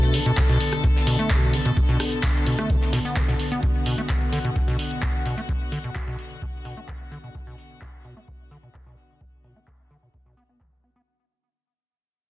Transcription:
Already playing: B2 D3 B3 A4
0.03 closed hi-hat
0.14 D3, snare, open hi-hat, shaker
0.26 B2, closed hi-hat
0.37 B2, kick, snare, clap, closed hi-hat, shaker
0.49 B2
0.60 open hi-hat, shaker
0.73 cross-stick, closed hi-hat
0.83 B2, kick, closed hi-hat, shaker
0.96 snare
1.07 B2, open hi-hat, shaker
1.19 A3, closed hi-hat
1.30 B2, kick, snare, clap, closed hi-hat, shaker
1.42 closed hi-hat
1.53 D3, open hi-hat, shaker
1.66 B2, closed hi-hat
1.77 B2, kick, closed hi-hat, shaker
1.89 B2
2.00 cross-stick, open hi-hat, shaker
2.12 closed hi-hat
2.23 B2, kick, snare, clap, closed hi-hat, shaker
2.46 B2, open hi-hat, shaker
2.58 A3, cross-stick, closed hi-hat
2.70 B2, kick, closed hi-hat, shaker
2.82 snare
2.93 B2, snare, open hi-hat, shaker
3.05 B3, closed hi-hat
3.16 B2, kick, clap, closed hi-hat, shaker
3.28 B2, snare, shaker
3.39 closed hi-hat, open hi-hat
3.51 B3, closed hi-hat, shaker
3.63 B2 F#4, kick, closed hi-hat
3.86 B2, open hi-hat
3.98 A3, closed hi-hat
4.09 D3, kick, clap, closed hi-hat
4.33 D3, open hi-hat
4.45 B2, closed hi-hat
4.56 B2, kick, closed hi-hat
4.68 B2
4.79 open hi-hat
4.91 closed hi-hat
5.02 B2, kick, clap, closed hi-hat
5.26 B2, open hi-hat
5.38 A3, closed hi-hat
5.49 D3, kick, closed hi-hat
5.72 D3, open hi-hat
5.84 B2, closed hi-hat
5.95 B2, kick, clap, closed hi-hat
6.07 B2
6.19 open hi-hat
6.31 closed hi-hat
6.42 B2, kick, closed hi-hat
6.65 B2, open hi-hat
6.77 A3, closed hi-hat
6.88 D3, kick, clap, closed hi-hat
7.12 D3, open hi-hat
7.24 B2, closed hi-hat
7.35 B2, kick, closed hi-hat
7.47 B2
7.58 open hi-hat
7.70 closed hi-hat
7.81 B2, kick, clap, closed hi-hat
8.05 B2, open hi-hat
8.17 A3, closed hi-hat
8.28 D3, kick, closed hi-hat
8.51 D3, open hi-hat
8.63 B2, closed hi-hat
8.74 B2, kick, clap, closed hi-hat
8.86 B2
8.98 open hi-hat
9.10 closed hi-hat
9.21 B2, kick, closed hi-hat
9.44 B2, open hi-hat
9.56 A3, closed hi-hat
9.67 D3, kick, clap, closed hi-hat
9.91 D3, open hi-hat
10.03 B2
10.14 B2, kick, closed hi-hat
10.26 B2
10.37 B3, open hi-hat
10.49 B3
10.60 D3, kick, clap
10.84 B3, open hi-hat
10.96 B3

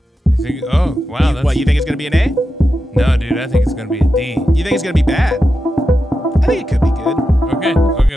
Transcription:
0.26 E4, kick
0.39 E4
0.49 closed hi-hat, percussion blips
0.62 B4
0.68 G5
0.73 kick
0.85 percussion blips
0.96 E4, closed hi-hat
1.10 D5
1.20 B4, kick, percussion blips
1.32 claves
1.43 kick, closed hi-hat
1.56 E4, percussion blips
1.67 kick
1.79 B4
1.90 closed hi-hat, percussion blips
2.13 E4, kick
2.26 percussion blips
2.37 B4, closed hi-hat
2.60 kick, percussion blips, claves
2.73 E4
2.84 closed hi-hat
2.96 B4, kick, percussion blips
3.07 kick
3.31 E4, closed hi-hat, percussion blips
3.54 B4, kick
3.67 percussion blips
3.78 closed hi-hat
3.90 E4, claves
4.01 kick, percussion blips
4.14 B4
4.24 closed hi-hat
4.37 percussion blips
4.48 E4, kick
4.71 B4, closed hi-hat, percussion blips
4.95 kick
5.07 E4, percussion blips
5.18 kick, closed hi-hat, claves
5.31 B4
5.42 kick, percussion blips
5.65 E4, closed hi-hat
5.78 percussion blips
5.88 B4, kick
6.12 closed hi-hat, percussion blips
6.24 E4
6.35 kick
6.48 B4, percussion blips, claves
6.59 closed hi-hat
6.71 kick
6.82 E4, kick, percussion blips
7.06 E4, closed hi-hat
7.18 percussion blips
7.29 kick
7.42 E4
7.53 closed hi-hat, percussion blips
7.65 E4
7.76 G3 D4 E4 B4, kick
7.89 E4
7.99 E1, closed hi-hat, percussion blips

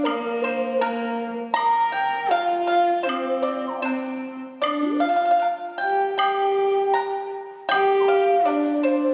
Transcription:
0.04 A#3 A#4, high woodblock
0.42 C5
0.79 A#3 A#4, low woodblock
1.54 A#4 A#5, high woodblock
1.91 G5
2.30 F4 F5, low woodblock
2.66 F5
3.03 C5
3.08 C4, high woodblock
3.42 D5
3.67 A#5 C6
3.74 G5
3.79 C5 D5 F5
3.84 C4, low woodblock
4.61 D4 D5, high woodblock
4.82 D4 F4
4.87 G4
4.92 A#4 C5
4.98 D5 F5
5.04 F4
5.09 F5
5.16 F5
5.25 F5
5.31 F5
5.39 F5, low woodblock
5.78 G4 G5
6.17 G4 G5, high woodblock
6.94 A#5, low woodblock
7.69 G4 G5, high woodblock
7.74 G5
8.00 A#5 C6
8.06 F5 G5
8.11 F5
8.45 D4 D5, low woodblock
8.83 C5

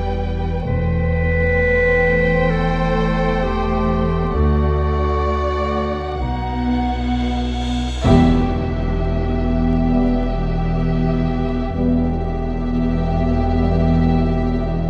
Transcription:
Already playing: E1 E2 G3 B4 G5
0.66 E1 E2 A3 B4 C5 G5
2.50 A4
3.43 G4
4.34 D2 F#4 D5 F#5, cymbal swell
6.19 B1 B2 B3 D#4 F#5
8.04 E1 E2 G3 B3 G4 E5, impact
9.89 G3 B3
11.73 E1 E2 G3 B3 G4 E5
13.59 G3 B3

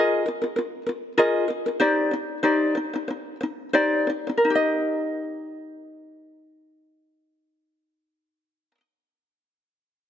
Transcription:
Already playing: F4 G#4 A#4 D#5
0.26 F4 A#4
0.42 F4 A#4
0.56 F4 A#4
0.86 F4 A#4
1.18 F4 G#4 A#4 D#5
1.48 F4 A#4
1.66 F4 A#4
1.80 D#4 G4 C5 D5
2.11 D#4 C5
2.43 D#4 G4 C5 D5
2.75 D#4 C5
2.93 D#4 C5
3.08 D#4 C5
3.41 D#4 C5
3.73 D#4 G4 C5 D5
4.07 D#4 C5
4.27 D#4 C5
4.37 A#4
4.45 D#4
4.50 G4
4.55 D#5

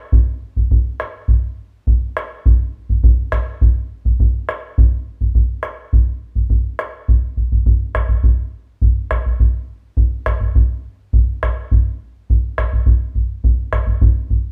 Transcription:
0.12 bombo low
0.56 bombo low
0.71 bombo low
1.00 bombo rim
1.28 bombo low
1.87 bombo low
2.17 bombo rim
2.46 bombo low
2.89 bombo low
3.03 bombo low
3.32 bombo rim, bombo low
3.61 bombo low
4.05 bombo low
4.20 bombo low
4.49 bombo rim
4.78 bombo low
5.21 bombo low
5.35 bombo low
5.63 bombo rim
5.93 bombo low
6.35 bombo low
6.50 bombo low
6.79 bombo rim
7.08 bombo low
7.37 bombo low
7.52 bombo low
7.66 bombo low
7.95 bombo rim, bombo low
8.09 bombo low
8.23 bombo low
8.82 bombo low
9.11 bombo rim, bombo low
9.26 bombo low
9.40 bombo low
9.97 bombo low
10.26 bombo rim, bombo low
10.41 bombo low
10.55 bombo low
11.13 bombo low
11.43 bombo rim, bombo low
11.71 bombo low
12.30 bombo low
12.58 bombo rim, bombo low
12.73 bombo low
12.86 bombo low
13.15 bombo low
13.44 bombo low
13.73 bombo rim, bombo low
13.87 bombo low
14.01 bombo low
14.30 bombo low

